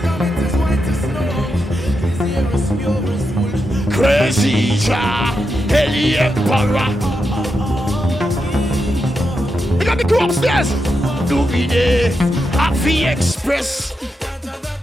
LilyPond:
\new Staff \with { instrumentName = "Synth arpeggio sound" } { \clef bass \time 4/4 \key des \major \tempo 4 = 90 f,16 f16 des,16 des,16 des,16 des,16 c16 f,16 des,16 f,16 f,16 des,16 f,16 f16 des,16 des,16 | aes,16 aes,16 ges,16 c,16 aes,16 c,16 c,16 aes,16 c,16 c16 aes,16 aes,16 aes,16 aes,16 ges,16 c,16 | aes,16 c,16 c,16 aes,16 c,16 c16 aes,16 aes,16 aes,16 aes,16 ges,16 c,16 aes,16 c,16 c,16 aes,16 | f,16 f16 des16 des,16 des,16 des,16 c16 f,16 des,16 f,16 f,16 des,16 f,16 f16 des16 des,16 |
des,16 des,16 c16 f,16 des,16 f,16 f,16 des,16 f,16 f16 des16 des,16 des,16 des,16 c16 f,16 | }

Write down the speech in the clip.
garment is white as snow, his hair is pure as wool. Crazy Jah, Heli Emperor. We got the crew upstairs. Duvide, Afi Express.